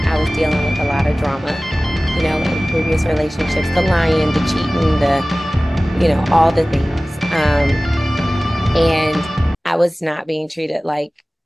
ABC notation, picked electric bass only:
X:1
M:4/4
L:1/8
Q:1/4=125
K:Dmix
V:1 name="Picked electric bass" clef=bass
D,,,2 G,,, D,,, D,,, z2 D,,, | D,,,2 G,,, D,,, D,,, z =F,,,2 | D,,,2 G,,, D,,, D,,, z2 D,,, | D,,,2 G,,, D,,, D,,, z2 D,,, |
D,,,2 G,,, D,,, D,,, z2 D,,, |]